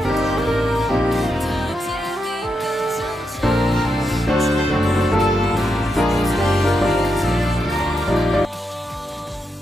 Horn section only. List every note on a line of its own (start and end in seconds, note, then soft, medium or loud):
0.06 0.86 A#3 medium
0.06 0.47 D#4 medium
0.06 0.40 G4 medium
0.40 0.47 A#4 medium
0.48 0.90 D#4 medium
0.48 0.87 A#4 medium
0.90 1.31 A#3 medium
0.90 1.32 D#4 medium
0.90 1.24 G4 medium
1.25 1.32 F4 medium
1.33 1.71 A#3 medium
1.33 1.72 C4 medium
1.33 1.75 D#4 medium
1.75 2.55 A#3 medium
1.75 2.42 C4 medium
1.75 2.14 F4 medium
2.18 2.43 G4 medium
2.43 3.01 C4 medium
2.43 3.01 D#4 medium
2.43 3.27 A4 medium
2.85 3.00 G4 medium
3.02 3.41 C4 medium
3.02 3.41 D#4 medium
3.02 3.41 G4 medium
3.44 3.83 D4 medium
3.44 4.25 F4 medium
3.44 3.68 A#4 medium
3.70 3.85 A#4 medium
3.84 4.24 C4 medium
3.84 4.24 D4 medium
3.84 4.27 A4 medium
4.28 4.69 F#4 medium
4.28 4.70 A4 medium
4.28 4.54 C5 medium
4.55 4.69 C5 loud
4.71 5.10 C4 medium
4.71 5.10 F#4 medium
4.71 5.13 A4 loud
5.13 5.54 D4 medium
5.13 5.93 F4 medium
5.13 5.52 A4 loud
5.55 5.94 A#3 medium
5.55 5.94 D4 medium
5.55 5.97 G4 medium
5.97 6.37 D4 medium
5.97 6.77 F4 medium
5.97 6.23 G#4 loud
6.22 6.38 G4 loud
6.38 6.78 D4 medium
6.38 6.78 G4 loud
6.80 7.20 D4 medium
6.80 7.20 D#4 medium
6.80 7.05 A#4 loud
7.07 7.22 A#4 medium
7.22 7.64 D4 medium
7.22 7.64 D#4 medium
7.22 7.65 A4 loud
7.65 8.08 D4 medium
7.65 8.45 D#4 medium
7.65 7.90 A#4 medium
7.94 8.08 A#4 medium
8.09 8.45 A#3 medium
8.09 8.45 D4 medium
8.09 8.45 G4 loud